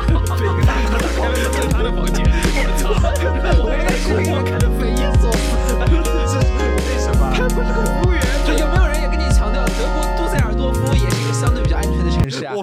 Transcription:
0.00 0.92 C#3 medium
0.00 0.94 G#3 medium
0.00 0.95 A#3 medium
0.00 0.96 C4 medium
0.00 0.97 F4 medium
0.00 1.68 G#4 medium
0.00 4.56 A#4 medium
0.00 1.68 C5 medium
0.00 4.56 A#5 medium
0.08 0.61 F2 loud
0.08 kick loud
0.27 closed hi-hat medium
0.63 1.19 A#1 loud
0.63 kick medium
0.99 1.17 F4 medium
0.99 1.16 C#5 medium
0.99 cross-stick loud
0.99 snare loud
0.99 closed hi-hat medium
1.17 1.69 C#2 loud
1.17 1.34 D#4 medium
1.17 1.34 C5 medium
1.35 1.53 C#4 medium
1.35 1.52 A#4 medium
1.35 closed hi-hat soft
1.35 open hi-hat medium
1.44 closed hi-hat soft
1.53 1.88 C4 medium
1.53 1.87 G#4 medium
1.53 closed hi-hat medium
1.62 closed hi-hat medium
1.66 4.54 D#3 medium
1.66 1.76 F3 medium
1.71 2.23 D#1 loud
1.71 3.84 A#3 medium
1.71 3.85 C#4 medium
1.71 10.35 D#5 medium
1.71 kick loud
1.71 closed hi-hat medium
1.75 3.86 F#3 medium
1.75 3.87 F4 medium
2.07 closed hi-hat medium
2.25 2.43 D#1 loud
2.25 kick medium
2.43 2.96 D#1 loud
2.43 snare loud
2.43 closed hi-hat medium
2.79 closed hi-hat medium
2.97 3.36 D#2 loud
2.97 kick loud
3.16 closed hi-hat medium
3.35 3.51 F#1 loud
3.52 4.08 D#1 loud
3.52 kick medium
3.88 4.06 F#3 medium
3.88 4.05 D#4 medium
3.88 snare loud
3.88 closed hi-hat medium
4.06 4.58 F#2 loud
4.06 4.41 A#3 medium
4.06 4.41 F#4 medium
4.25 closed hi-hat medium
4.43 4.77 C#4 medium
4.43 4.77 A#4 medium
4.56 7.07 D#3 medium
4.56 7.08 G#3 medium
4.60 5.13 G#1 loud
4.60 10.35 F#3 medium
4.60 7.10 A#3 medium
4.60 6.39 C4 medium
4.60 7.11 C5 medium
4.60 7.11 G#5 medium
4.60 kick loud
4.60 closed hi-hat medium
4.66 6.40 F#4 medium
4.97 closed hi-hat medium
5.14 5.84 G#1 loud
5.14 kick medium
5.32 snare loud
5.32 closed hi-hat medium
5.69 closed hi-hat medium
5.87 6.25 G#1 loud
5.87 kick loud
6.05 6.40 A#4 medium
6.05 6.39 D#5 medium
6.05 closed hi-hat medium
6.24 6.41 G#2 loud
6.41 7.11 C2 loud
6.41 6.59 F#4 medium
6.41 6.58 C5 medium
6.41 6.58 D#5 medium
6.41 kick medium
6.59 7.11 D#4 medium
6.59 6.77 D#4 medium
6.59 7.11 G#4 medium
6.59 6.77 C5 medium
6.78 6.95 A#4 medium
6.78 snare loud
6.78 closed hi-hat medium
6.95 7.15 C4 medium
6.95 7.30 G#4 medium
7.09 9.96 D#3 medium
7.09 9.97 F#3 medium
7.13 8.00 F1 loud
7.13 9.99 A3 medium
7.13 10.00 C4 medium
7.13 10.35 F5 medium
7.13 10.35 A5 medium
7.13 kick loud
7.13 open hi-hat medium
7.19 10.01 F4 medium
7.50 closed hi-hat medium
7.86 closed hi-hat medium
8.04 8.21 C2 loud
8.04 kick medium
8.22 8.74 F1 loud
8.22 snare loud
8.22 closed hi-hat medium
8.58 closed hi-hat medium
8.76 9.14 F1 loud
8.76 kick loud
8.94 closed hi-hat medium
9.12 9.30 C2 loud
9.31 10.35 F1 loud
9.31 kick medium
9.67 snare loud
9.67 closed hi-hat medium
10.03 closed hi-hat medium
10.34 11.78 C#3 medium
10.34 11.79 G#3 medium
10.38 10.76 A#1 loud
10.38 11.81 A#3 medium
10.38 10.76 C4 medium
10.38 11.82 G#4 medium
10.38 11.82 A#4 medium
10.38 11.82 C5 medium
10.38 12.24 A#5 medium
10.38 kick loud
10.38 closed hi-hat medium
10.44 10.77 F4 medium
10.75 10.92 A#2 loud
10.75 closed hi-hat soft
10.87 closed hi-hat soft
10.93 11.45 A#2 loud
10.93 kick medium
10.99 closed hi-hat medium
11.10 snare loud
11.10 closed hi-hat medium
11.29 11.47 C#4 medium
11.29 11.46 A#4 medium
11.47 11.64 A#1 loud
11.47 11.65 D#4 medium
11.47 11.64 C5 medium
11.47 kick medium
11.47 closed hi-hat medium
11.65 12.17 C2 loud
11.65 12.00 C#4 medium
11.65 12.00 A#4 medium
11.65 kick loud
11.78 12.24 D#3 medium
11.78 12.24 F3 medium
11.83 12.24 A#3 medium
11.83 12.24 C4 medium
11.83 12.24 F4 medium
11.83 12.24 C5 medium
11.83 12.24 D#5 medium
11.83 closed hi-hat medium
11.88 12.24 F4 medium
12.20 12.24 F1 loud
12.20 kick medium

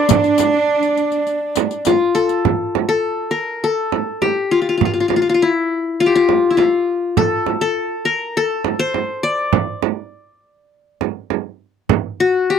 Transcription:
0.00 1.86 D4 loud
0.00 0.47 A#4 medium
0.00 0.54 C5 medium
0.00 1.81 D5 medium
0.00 1.87 D5 medium
0.09 riq medium
0.09 frame drum medium
0.24 riq soft
0.38 riq soft
0.38 frame drum medium
0.83 riq soft
0.97 riq soft
1.12 riq soft
1.27 riq soft
1.56 riq soft
1.56 frame drum medium
1.71 riq soft
1.85 3.22 F4 medium
1.85 riq soft
1.85 frame drum medium
2.14 2.88 A4 medium
2.14 riq soft
2.29 riq soft
2.45 frame drum medium
2.75 frame drum medium
2.89 3.37 A4 medium
3.31 3.70 A#4 medium
3.64 4.81 A4 medium
3.92 frame drum medium
4.22 5.47 G4 medium
4.22 frame drum medium
4.51 4.61 F4 medium
4.62 4.69 F4 soft
4.69 4.77 F4 medium
4.77 4.85 F4 soft
4.77 frame drum medium
4.85 4.93 F4 medium
4.94 5.00 F4 soft
5.00 5.08 F4 medium
5.08 5.16 F4 soft
5.08 frame drum medium
5.16 5.21 F4 medium
5.22 5.29 F4 medium
5.29 5.34 F4 medium
5.34 5.48 F4 medium
5.42 6.06 E4 medium
6.00 6.15 F4 medium
6.06 7.32 G4 medium
6.15 6.57 F4 medium
6.29 frame drum medium
6.50 6.63 E4 medium
6.57 7.92 F4 medium
6.57 frame drum medium
7.17 7.61 A4 medium
7.17 frame drum medium
7.46 frame drum medium
7.61 8.11 A4 medium
8.05 8.43 A#4 medium
8.37 9.54 A4 medium
8.65 frame drum medium
8.79 9.85 C5 medium
8.94 frame drum medium
9.23 11.26 D5 medium
9.53 frame drum medium
9.83 frame drum medium
11.01 frame drum medium
11.30 frame drum medium
11.89 frame drum medium
12.20 12.56 F#4 medium
12.50 12.59 G4 medium

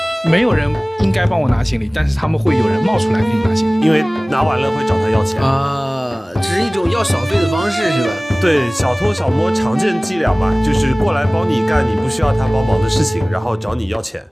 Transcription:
0.00 0.31 E5 loud
0.00 darbuka ka soft
0.14 darbuka ka soft
0.26 1.66 A4 medium
0.26 darbuka tek medium
0.26 frame drum medium
0.38 darbuka ka soft
0.51 0.74 A1 medium
0.51 darbuka dum medium
0.51 frame drum medium
0.63 darbuka ka soft
0.75 darbuka tek medium
0.75 frame drum medium
0.87 darbuka ka soft
1.00 1.23 A1 medium
1.00 darbuka dum medium
1.00 frame drum medium
1.24 1.48 A2 medium
1.24 frame drum medium
1.48 1.72 A1 medium
1.48 frame drum medium
1.48 darbuka dum loud
1.72 1.95 D2 medium
1.72 darbuka ka soft
1.86 darbuka ka soft
1.97 2.20 C#2 medium
1.97 darbuka ka soft
2.11 darbuka ka soft
2.22 2.44 A1 medium
2.22 darbuka tek medium
2.22 frame drum medium
2.35 darbuka ka soft
2.47 2.81 A3 medium
2.47 2.87 A4 loud
2.47 frame drum medium
2.47 darbuka dum medium
2.71 darbuka tek medium
2.71 frame drum medium
2.83 2.96 A#3 medium
2.83 2.98 A#4 medium
2.83 darbuka ka soft
2.94 3.21 A3 medium
2.94 3.23 A4 medium
2.94 darbuka dum medium
2.94 frame drum medium
3.19 3.44 A#3 medium
3.19 3.47 A#4 medium
3.19 frame drum medium
3.43 3.80 A3 medium
3.43 3.83 A4 medium
3.43 darbuka dum medium
3.43 frame drum medium
3.68 darbuka ka soft
3.79 3.93 G3 medium
3.79 3.96 G4 medium
3.79 darbuka ka soft
3.93 4.31 F3 medium
3.93 4.29 F4 medium
4.04 darbuka ka soft
4.16 darbuka tek medium
4.16 frame drum medium
4.30 4.41 G3 medium
4.30 4.44 G4 medium
4.40 5.84 A3 medium
4.40 5.88 A4 loud
4.40 darbuka dum medium
4.40 frame drum medium
4.65 darbuka tek medium
4.65 frame drum medium
4.78 darbuka ka soft
4.89 darbuka dum medium
4.89 frame drum medium
5.14 darbuka dum medium
5.14 frame drum medium
5.38 frame drum medium
5.38 darbuka dum medium
5.63 darbuka ka soft
5.76 darbuka ka soft
6.01 darbuka ka soft
6.11 darbuka tek medium
6.11 frame drum medium
6.35 6.87 G3 medium
6.35 6.74 G4 medium
6.35 frame drum medium
6.35 darbuka dum medium
6.59 darbuka tek medium
6.59 frame drum medium
6.73 6.84 A4 medium
6.73 darbuka ka soft
6.85 7.08 C#4 medium
6.85 7.08 C#5 medium
6.85 frame drum medium
6.85 darbuka dum medium
7.07 7.35 D4 medium
7.07 7.31 D5 medium
7.07 frame drum medium
7.07 darbuka dum medium
7.30 7.56 E5 medium
7.30 frame drum medium
7.35 7.60 E4 medium
7.35 darbuka dum medium
7.56 7.85 F4 medium
7.56 7.82 F5 medium
7.73 darbuka ka soft
7.80 8.06 E5 loud
7.85 8.09 E4 medium
7.97 darbuka ka soft
8.05 8.57 D5 medium
8.05 darbuka tek medium
8.05 frame drum medium
8.10 8.32 D4 medium
8.30 8.56 D4 medium
8.30 frame drum medium
8.34 darbuka dum medium
8.54 8.80 C#4 medium
8.54 8.80 C#5 medium
8.54 darbuka tek medium
8.54 frame drum medium
8.79 9.31 D4 medium
8.79 9.19 D5 medium
8.79 frame drum medium
8.79 darbuka dum medium
9.04 frame drum medium
9.04 darbuka dum medium
9.18 9.27 A#4 medium
9.27 9.79 A3 medium
9.27 9.74 A4 medium
9.27 frame drum medium
9.27 darbuka dum medium
9.75 10.11 G4 medium
9.75 darbuka ka soft
9.80 10.13 G3 medium
10.03 darbuka tek medium
10.03 frame drum medium
10.16 darbuka ka soft
10.26 10.96 A1 medium
10.26 11.25 A3 medium
10.26 11.20 A4 medium
10.26 frame drum medium
10.26 darbuka dum medium
10.51 darbuka tek medium
10.51 frame drum medium
10.65 darbuka ka soft
10.75 frame drum medium
10.75 darbuka dum medium
11.00 11.69 A2 medium
11.00 frame drum medium
11.00 darbuka dum medium
11.24 11.99 A3 medium
11.24 12.18 A4 medium
11.24 frame drum medium
11.24 darbuka dum medium
11.51 darbuka ka soft
11.63 darbuka ka soft
11.74 12.20 E2 medium
11.86 darbuka ka soft
11.98 12.23 A#3 medium
11.98 frame drum medium
12.22 12.92 A1 medium
12.22 13.66 A3 medium
12.22 13.65 A4 medium
12.22 frame drum medium
12.22 darbuka dum medium
12.46 darbuka tek medium
12.46 frame drum medium
12.71 darbuka dum medium
12.71 frame drum medium
12.95 13.65 A2 medium
12.95 frame drum medium
12.95 darbuka dum medium
13.20 darbuka dum medium
13.20 frame drum medium
13.46 darbuka ka soft
13.58 darbuka ka soft
13.68 13.97 E2 medium
13.83 darbuka ka soft

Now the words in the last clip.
没有人应该帮我拿行李，但是他们会有人冒出来给你拿行李。因为拿完了会找他要钱，啊，只是一种要小费的方式是吧？对，小偷小摸常见伎俩嘛，就是过来帮你干你不需要他帮忙的事情，然后找你要钱。